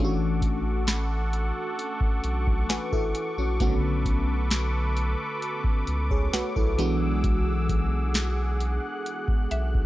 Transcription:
0.00 1.52 A1 loud
0.00 1.22 E3 medium
0.00 1.22 A3 medium
0.00 1.22 C#4 medium
0.00 1.22 D4 medium
0.00 3.57 A4 medium
0.00 3.57 F#5 medium
0.00 0.38 G#5 medium
0.00 6.74 C#6 medium
0.00 9.85 D6 medium
0.05 1.26 F#4 loud
0.42 kick medium
0.42 closed hi-hat medium
0.87 3.50 B5 medium
0.87 snare loud
0.87 closed hi-hat medium
1.33 closed hi-hat medium
1.79 closed hi-hat medium
2.01 kick loud
2.24 2.65 B1 medium
2.24 closed hi-hat medium
2.47 kick medium
2.69 2.79 A1 soft
2.69 2.92 F#4 medium
2.69 2.91 B4 medium
2.69 4.02 G#5 medium
2.69 snare loud
2.69 closed hi-hat medium
2.92 3.13 A1 medium
2.92 3.36 E4 medium
2.92 3.36 A4 medium
2.92 kick medium
3.15 closed hi-hat medium
3.38 3.58 A#1 medium
3.38 3.60 C#4 medium
3.38 3.61 F#4 medium
3.60 5.15 B1 loud
3.60 3.67 C#3 medium
3.60 4.85 A3 medium
3.60 4.86 B3 medium
3.60 4.86 C#4 medium
3.60 4.86 F#4 loud
3.60 6.75 A4 medium
3.60 6.75 B4 medium
3.60 kick loud
3.60 closed hi-hat medium
3.67 4.88 D3 medium
4.05 kick medium
4.05 closed hi-hat medium
4.51 snare loud
4.51 closed hi-hat medium
4.97 closed hi-hat medium
5.42 closed hi-hat medium
5.64 kick loud
5.87 6.29 C#2 medium
5.87 closed hi-hat medium
6.11 6.32 G#4 medium
6.11 6.32 C#5 medium
6.11 kick medium
6.33 6.42 B1 soft
6.33 6.55 F#4 medium
6.33 6.55 B4 medium
6.33 7.20 F#5 medium
6.33 snare loud
6.33 closed hi-hat medium
6.56 6.77 B1 medium
6.56 6.99 E4 medium
6.56 6.99 A4 medium
6.56 kick medium
6.78 8.79 B1 loud
6.78 8.24 E3 medium
6.78 8.24 G#3 medium
6.78 8.24 B3 medium
6.78 8.24 D4 medium
6.78 8.25 F#4 loud
6.78 9.85 G#4 medium
6.78 9.85 F#5 medium
6.78 8.58 E6 medium
6.78 closed hi-hat medium
7.24 kick loud
7.24 closed hi-hat medium
7.69 kick medium
7.69 closed hi-hat medium
8.14 snare loud
8.14 closed hi-hat medium
8.60 9.85 F#6 medium
8.60 closed hi-hat medium
9.06 closed hi-hat medium
9.28 kick loud
9.51 9.85 B1 medium
9.51 9.85 E5 medium
9.51 closed hi-hat medium
9.75 kick medium

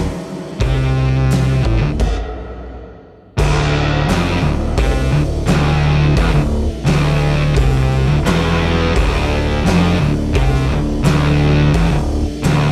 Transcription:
0.00 1.95 D3 medium
0.00 1.96 G3 medium
0.00 1.95 E4 medium
0.60 1.61 C2 medium
0.60 1.63 C3 loud
0.60 kick loud
0.60 open hi-hat medium
1.31 snare loud
1.31 open hi-hat medium
1.63 1.81 A1 medium
1.63 1.80 A2 loud
1.63 kick loud
1.82 1.99 D1 medium
1.82 1.99 D2 medium
2.00 kick loud
2.00 crash loud
3.38 4.04 D1 medium
3.38 4.07 D2 loud
3.38 12.72 D3 medium
3.38 12.72 A3 medium
3.38 8.91 E4 medium
3.38 kick loud
3.38 crash loud
4.07 4.41 F1 loud
4.07 4.41 F2 loud
4.07 snare loud
4.07 open hi-hat medium
4.42 4.75 D1 medium
4.42 4.70 D2 medium
4.78 5.10 C2 loud
4.78 5.12 C3 loud
4.78 kick loud
4.78 open hi-hat medium
5.12 5.45 D1 medium
5.12 5.40 D2 medium
5.46 6.13 D1 loud
5.46 6.15 D2 loud
5.46 snare loud
5.46 open hi-hat medium
6.16 6.33 E1 loud
6.16 6.33 E2 loud
6.16 kick loud
6.16 open hi-hat medium
6.33 6.67 D1 medium
6.33 6.62 D2 medium
6.85 7.52 D1 loud
6.85 7.54 D2 loud
6.85 snare loud
6.85 open hi-hat medium
7.55 8.05 C2 loud
7.55 8.07 C3 loud
7.55 kick loud
7.55 open hi-hat medium
8.08 8.25 D1 medium
8.08 8.25 D2 medium
8.25 8.92 E1 loud
8.25 8.94 E2 loud
8.25 snare loud
8.25 open hi-hat medium
8.95 9.61 D1 loud
8.95 9.64 D2 loud
8.95 12.72 D4 medium
8.95 kick loud
8.95 open hi-hat medium
9.65 9.98 F1 loud
9.65 9.99 F2 loud
9.65 snare loud
9.65 open hi-hat medium
10.01 10.33 D1 medium
10.01 10.28 D2 medium
10.35 10.68 C2 loud
10.35 10.69 C3 loud
10.35 kick loud
10.35 open hi-hat medium
10.54 snare soft
10.69 11.02 D1 medium
10.69 10.97 D2 medium
11.04 11.70 D1 loud
11.04 11.73 D2 loud
11.04 snare loud
11.04 open hi-hat medium
11.74 11.90 E1 loud
11.74 11.91 E2 loud
11.74 kick loud
11.74 open hi-hat medium
11.92 12.24 D1 medium
11.92 12.19 D2 medium
12.44 12.72 D1 loud
12.44 12.72 D2 loud
12.44 snare loud
12.44 open hi-hat medium

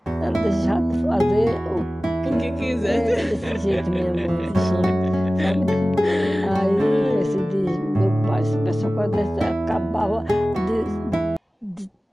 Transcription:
0.06 2.30 E2 medium
0.06 0.34 F#4 soft
0.35 1.20 E4 medium
0.63 0.91 B3 soft
0.92 1.76 B3 soft
1.20 1.49 B2 medium
1.20 1.46 G#4 medium
1.47 2.02 E3 soft
1.47 2.03 F#4 medium
1.77 2.30 B3 soft
2.03 2.29 E3 soft
2.03 3.72 E4 medium
2.31 3.42 E2 medium
2.31 2.88 C#4 soft
2.60 4.01 A3 soft
2.88 3.16 C#4 soft
3.16 4.52 C#4 soft
3.43 4.54 E2 medium
3.73 4.27 E3 soft
4.02 4.55 A3 soft
4.28 4.53 E3 medium
4.55 6.76 F#2 medium
4.55 5.95 F#3 soft
4.55 6.23 A3 soft
4.55 5.12 C#4 soft
4.55 4.83 F#4 soft
4.84 5.68 F#4 medium
5.13 6.78 C#4 soft
5.68 5.96 C#3 medium
5.68 5.96 A4 medium
5.97 6.50 F#3 medium
5.97 6.53 G#4 medium
6.24 6.77 A3 soft
6.51 6.76 F#3 medium
6.55 7.66 F#4 medium
6.80 9.11 D3 medium
6.80 8.23 A3 soft
6.80 7.09 D4 soft
7.10 7.37 D4 soft
7.38 8.52 D4 soft
7.67 9.09 F#4 soft
7.95 9.12 A2 medium
8.24 8.82 A3 medium
8.53 9.08 D4 soft
8.83 9.08 A3 soft
9.13 11.37 E2 medium
9.13 9.41 G#4 soft
9.41 10.27 E4 medium
9.72 9.99 B3 soft
10.00 11.37 B3 soft
10.28 10.56 B2 soft
10.28 10.56 G#4 medium
10.54 11.11 E3 medium
10.54 11.13 F#4 medium
10.86 11.37 G#3 soft
11.12 11.37 E3 medium
11.12 11.37 E4 medium

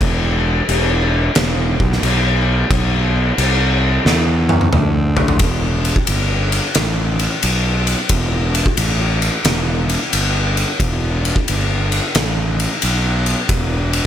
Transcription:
0.01 0.60 E1 loud
0.01 kick loud
0.01 crash medium
0.68 1.28 E1 loud
0.68 crash medium
1.35 1.75 E1 medium
1.35 snare loud
1.35 crash medium
1.80 2.01 B1 loud
1.80 kick medium
1.92 snare soft
2.02 2.62 B1 medium
2.02 crash medium
2.70 3.30 B1 medium
2.70 kick loud
2.70 crash medium
3.38 3.97 C2 loud
3.38 crash medium
4.05 4.65 E2 medium
4.05 snare medium
4.49 high tom medium
4.61 high tom medium
4.73 5.42 D2 medium
4.73 mid tom medium
5.17 floor tom medium
5.28 floor tom loud
5.39 5.91 E1 medium
5.39 kick loud
5.39 ride medium
5.85 ride medium
5.96 kick medium
6.07 6.59 G1 loud
6.07 ride loud
6.52 ride medium
6.75 7.26 A1 medium
6.75 snare loud
6.75 ride loud
7.19 ride medium
7.43 7.94 B1 medium
7.43 ride medium
7.87 ride medium
8.09 8.61 E1 medium
8.09 kick loud
8.09 ride loud
8.55 ride medium
8.66 kick medium
8.77 9.28 A1 loud
8.77 ride loud
9.22 ride medium
9.44 9.95 E1 medium
9.44 snare loud
9.44 ride medium
9.89 ride medium
10.13 10.63 G1 medium
10.13 ride loud
10.57 ride medium
10.80 11.30 E1 medium
10.80 kick loud
10.80 ride medium
11.25 ride medium
11.36 kick medium
11.48 11.99 G1 loud
11.48 ride medium
11.92 ride medium
12.15 12.65 A1 medium
12.15 snare loud
12.15 ride medium
12.60 ride medium
12.82 13.33 B1 medium
12.82 ride medium
13.26 ride medium
13.49 14.00 E1 medium
13.49 kick loud
13.49 ride medium
13.93 ride medium

